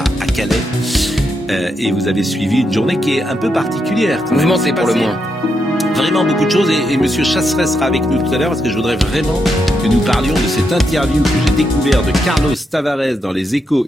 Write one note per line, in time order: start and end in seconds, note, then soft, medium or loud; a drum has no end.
0.00 0.29 C#4 loud
0.05 0.14 B1 loud
0.05 0.51 B3 medium
0.05 0.51 D#4 medium
0.05 0.51 F#4 medium
0.05 kick loud
0.05 closed hi-hat medium
0.17 closed hi-hat medium
0.28 0.37 B1 medium
0.28 0.72 B3 loud
0.28 kick medium
0.28 closed hi-hat medium
0.40 closed hi-hat medium
0.50 0.59 B1 loud
0.50 snare loud
0.62 closed hi-hat soft
0.73 0.81 B2 loud
0.73 0.96 B3 medium
0.73 0.95 B3 medium
0.73 0.95 D#4 medium
0.73 0.95 F#4 medium
0.73 closed hi-hat medium
0.84 closed hi-hat medium
0.95 1.04 C#2 loud
0.95 1.13 G#3 medium
0.95 1.13 C#4 medium
0.95 1.19 D#4 loud
0.95 1.13 F4 medium
0.95 kick medium
0.95 closed hi-hat medium
1.07 closed hi-hat soft
1.17 1.26 C#3 loud
1.17 1.40 G#3 medium
1.17 1.40 C#4 medium
1.17 1.62 F4 medium
1.17 1.40 F4 medium
1.17 kick medium
1.17 closed hi-hat medium
1.29 closed hi-hat medium
1.51 1.74 G#3 medium
1.51 1.74 C#4 medium
1.51 1.74 F4 medium
1.85 3.62 G#2 medium
1.85 3.62 C#3 medium
1.85 2.31 F#3 medium
1.85 5.39 F#3 medium
1.85 2.31 G#3 medium
1.85 2.30 C#4 medium
1.85 3.62 C#4 medium
1.85 5.39 F#4 loud
1.85 2.31 F#4 loud
2.07 2.76 C#4 loud
2.52 2.60 F#3 medium
2.52 2.60 G#3 medium
2.52 2.60 C#4 medium
2.52 2.60 G#4 medium
2.63 3.24 F#3 medium
2.63 3.24 G#3 medium
2.63 3.24 C#4 medium
2.63 3.24 F#4 medium
2.74 3.19 F#4 loud
3.41 3.62 E4 loud
3.64 8.97 B2 medium
3.64 5.41 D#3 medium
3.64 4.10 F#3 medium
3.64 4.10 B3 medium
3.64 4.10 D#4 medium
3.64 4.27 D#4 loud
3.64 4.10 F#4 medium
3.64 6.96 D#5 medium
4.31 4.39 F#3 medium
4.31 4.39 B3 medium
4.31 4.39 D#4 medium
4.31 4.39 F#4 loud
4.42 5.03 F#3 medium
4.42 5.03 B3 medium
4.42 5.03 D#4 medium
4.42 5.03 F#4 loud
5.43 6.98 E3 medium
5.43 6.98 G#3 medium
5.43 5.89 G#3 medium
5.43 5.89 B3 medium
5.43 5.89 D#4 medium
5.43 5.89 E4 loud
5.43 6.98 G#4 loud
5.65 6.28 D#4 loud
6.10 6.18 G#3 medium
6.10 6.18 B3 medium
6.10 6.18 D#4 medium
6.10 6.18 F#4 medium
6.21 6.82 G#3 medium
6.21 6.82 B3 medium
6.21 6.82 D#4 medium
6.21 6.82 F#4 medium
6.32 6.74 G#4 loud
7.00 8.99 D#2 medium
7.00 7.71 D#2 medium
7.00 8.99 D#3 medium
7.00 12.54 F#3 medium
7.00 7.71 F#3 medium
7.00 7.71 B3 medium
7.00 8.99 D#4 medium
7.00 7.71 D#4 medium
7.00 7.10 F#4 loud
7.00 12.54 F#4 loud
7.00 7.71 F#4 medium
7.22 7.85 D#4 loud
7.89 7.97 D#2 medium
7.89 7.97 F#3 medium
7.89 7.97 B3 medium
7.89 7.97 D#4 medium
7.89 7.97 F#4 loud
8.01 8.62 D#2 medium
8.01 8.62 F#3 medium
8.01 8.62 B3 medium
8.01 8.62 D#4 medium
8.01 8.62 F#4 loud
9.01 9.10 F#1 loud
9.01 10.79 G#2 medium
9.01 10.79 C#3 medium
9.01 9.47 F#3 medium
9.01 9.47 G#3 medium
9.01 9.47 C#4 medium
9.01 10.79 C#4 medium
9.01 9.47 F#4 loud
9.01 kick loud
9.01 closed hi-hat medium
9.13 closed hi-hat medium
9.23 9.32 F#1 loud
9.23 9.92 A#4 loud
9.23 closed hi-hat medium
9.35 9.43 F#1 loud
9.35 closed hi-hat medium
9.46 9.55 F#1 loud
9.46 snare loud
9.57 9.66 F#2 loud
9.57 closed hi-hat medium
9.68 9.77 F#1 loud
9.68 9.76 F#3 medium
9.68 9.76 G#3 medium
9.68 9.76 C#4 medium
9.68 9.76 F#4 medium
9.68 kick loud
9.68 closed hi-hat medium
9.79 10.41 F#3 medium
9.79 10.40 G#3 medium
9.79 10.41 C#4 medium
9.79 10.40 F#4 medium
9.79 closed hi-hat medium
9.91 9.99 F#1 loud
9.91 10.35 G#4 loud
9.91 closed hi-hat medium
10.02 closed hi-hat medium
10.13 10.22 F#1 loud
10.13 kick loud
10.13 closed hi-hat medium
10.24 10.33 F#1 loud
10.24 closed hi-hat medium
10.35 10.44 F#1 loud
10.35 10.77 F#4 loud
10.35 snare loud
10.47 closed hi-hat medium
10.58 10.67 F#2 loud
10.58 closed hi-hat medium
10.69 closed hi-hat soft
10.80 10.89 B1 loud
10.80 12.54 B2 medium
10.80 12.54 D#3 medium
10.80 11.26 F#3 medium
10.80 11.26 B3 medium
10.80 11.26 D#4 medium
10.80 12.11 D#4 loud
10.80 11.26 F#4 medium
10.80 12.54 D#5 medium
10.80 kick loud
10.80 closed hi-hat medium
10.92 closed hi-hat medium
11.03 11.11 B1 loud
11.03 closed hi-hat medium
11.14 11.22 B1 loud
11.14 closed hi-hat medium
11.25 11.34 B1 loud
11.25 snare loud
11.36 11.45 B2 loud
11.36 closed hi-hat medium
11.47 11.56 B1 loud
11.47 11.55 F#3 medium
11.47 11.55 B3 medium
11.47 11.55 D#4 medium
11.47 11.55 F#4 loud
11.47 kick loud
11.47 closed hi-hat medium
11.59 12.20 F#3 medium
11.59 12.20 B3 medium
11.59 12.20 D#4 medium
11.59 12.20 G#4 loud
11.59 closed hi-hat medium
11.70 11.78 B1 loud
11.70 closed hi-hat medium
11.81 closed hi-hat medium
11.92 12.01 B1 loud
11.92 kick loud
11.92 closed hi-hat medium
12.03 12.12 B1 loud
12.03 closed hi-hat medium
12.15 12.23 B1 loud
12.15 snare loud
12.26 closed hi-hat medium
12.37 12.46 B2 loud
12.37 kick loud
12.37 closed hi-hat medium
12.48 closed hi-hat medium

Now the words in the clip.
à, Calais. Euh, et vous avez suivi une journée qui est un peu particulière. Quand Mouvementée pour le moins. Vraiment beaucoup de choses. Et, et M. Chasseret sera avec nous tout à l'heure parce que je voudrais vraiment que nous parlions de cette interview que j'ai découvert de Carlos Tavares dans les échos